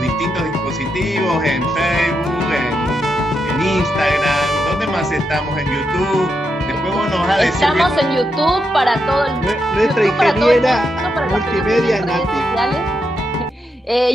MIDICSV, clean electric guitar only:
0, 0, Header, 1, 2, 480
1, 0, Start_track
1, 0, Key_signature, 2, "major"
1, 0, Tempo, 310720
1, 114, Time_signature, 12, 3, 24, 8
1, 8755, Tempo, 313152
1, 20749, End_track
2, 0, Start_track
2, 0, Title_t, "Clean electric guitar"
2, 0, Program_c, 0, 27
2, 130, Note_on_c, 0, 73, 88
2, 350, Note_off_c, 0, 73, 0
2, 369, Note_on_c, 0, 69, 72
2, 816, Note_off_c, 0, 69, 0
2, 843, Note_on_c, 0, 73, 83
2, 1065, Note_off_c, 0, 73, 0
2, 1087, Note_on_c, 0, 71, 84
2, 1534, Note_off_c, 0, 71, 0
2, 1791, Note_on_c, 0, 69, 80
2, 2245, Note_off_c, 0, 69, 0
2, 2270, Note_on_c, 0, 71, 87
2, 2491, Note_off_c, 0, 71, 0
2, 2497, Note_on_c, 0, 73, 77
2, 2957, Note_off_c, 0, 73, 0
2, 2984, Note_on_c, 0, 74, 88
2, 3440, Note_off_c, 0, 74, 0
2, 3717, Note_on_c, 0, 69, 93
2, 3939, Note_off_c, 0, 69, 0
2, 3958, Note_on_c, 0, 71, 83
2, 4408, Note_off_c, 0, 71, 0
2, 4678, Note_on_c, 0, 69, 80
2, 5128, Note_off_c, 0, 69, 0
2, 5390, Note_on_c, 0, 69, 81
2, 5616, Note_off_c, 0, 69, 0
2, 5624, Note_on_c, 0, 74, 70
2, 5853, Note_off_c, 0, 74, 0
2, 5880, Note_on_c, 0, 71, 98
2, 6101, Note_off_c, 0, 71, 0
2, 6113, Note_on_c, 0, 67, 69
2, 6567, Note_off_c, 0, 67, 0
2, 6596, Note_on_c, 0, 71, 79
2, 6821, Note_off_c, 0, 71, 0
2, 6842, Note_on_c, 0, 69, 81
2, 7293, Note_off_c, 0, 69, 0
2, 7551, Note_on_c, 0, 67, 75
2, 8009, Note_off_c, 0, 67, 0
2, 8035, Note_on_c, 0, 69, 82
2, 8263, Note_off_c, 0, 69, 0
2, 8284, Note_on_c, 0, 71, 79
2, 8738, Note_off_c, 0, 71, 0
2, 8751, Note_on_c, 0, 69, 96
2, 9208, Note_off_c, 0, 69, 0
2, 9240, Note_on_c, 0, 71, 73
2, 9693, Note_off_c, 0, 71, 0
2, 9713, Note_on_c, 0, 74, 75
2, 10169, Note_off_c, 0, 74, 0
2, 10191, Note_on_c, 0, 71, 72
2, 10648, Note_off_c, 0, 71, 0
2, 10682, Note_on_c, 0, 71, 67
2, 11134, Note_off_c, 0, 71, 0
2, 11154, Note_on_c, 0, 69, 75
2, 11610, Note_off_c, 0, 69, 0
2, 11632, Note_on_c, 0, 67, 91
2, 11861, Note_off_c, 0, 67, 0
2, 11870, Note_on_c, 0, 69, 67
2, 12328, Note_off_c, 0, 69, 0
2, 12352, Note_on_c, 0, 67, 82
2, 12809, Note_off_c, 0, 67, 0
2, 12823, Note_on_c, 0, 66, 63
2, 13285, Note_off_c, 0, 66, 0
2, 13310, Note_on_c, 0, 67, 75
2, 13761, Note_off_c, 0, 67, 0
2, 13780, Note_on_c, 0, 67, 81
2, 14244, Note_off_c, 0, 67, 0
2, 14280, Note_on_c, 0, 66, 66
2, 14505, Note_off_c, 0, 66, 0
2, 14511, Note_on_c, 0, 69, 92
2, 14970, Note_off_c, 0, 69, 0
2, 14995, Note_on_c, 0, 71, 72
2, 15452, Note_off_c, 0, 71, 0
2, 15471, Note_on_c, 0, 74, 78
2, 15930, Note_off_c, 0, 74, 0
2, 15957, Note_on_c, 0, 71, 81
2, 16413, Note_off_c, 0, 71, 0
2, 16429, Note_on_c, 0, 71, 76
2, 16889, Note_off_c, 0, 71, 0
2, 16910, Note_on_c, 0, 69, 77
2, 17370, Note_off_c, 0, 69, 0
2, 17391, Note_on_c, 0, 67, 86
2, 17622, Note_off_c, 0, 67, 0
2, 17644, Note_on_c, 0, 69, 75
2, 18097, Note_off_c, 0, 69, 0
2, 18113, Note_on_c, 0, 67, 82
2, 18571, Note_off_c, 0, 67, 0
2, 18584, Note_on_c, 0, 66, 70
2, 19046, Note_off_c, 0, 66, 0
2, 19071, Note_on_c, 0, 67, 74
2, 19530, Note_off_c, 0, 67, 0
2, 19547, Note_on_c, 0, 67, 78
2, 20007, Note_off_c, 0, 67, 0
2, 20022, Note_on_c, 0, 66, 61
2, 20250, Note_off_c, 0, 66, 0
2, 20256, Note_on_c, 0, 69, 95
2, 20721, Note_off_c, 0, 69, 0
2, 20749, End_track
0, 0, End_of_file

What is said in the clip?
distintos dispositivos en Facebook, en, Instagram, ¿dónde más estamos? En YouTube. Después vos nos vas a decir. Estamos en YouTube para todo el Nuestra YouTube ingeniera para para multimedia, redes sociales. Eh,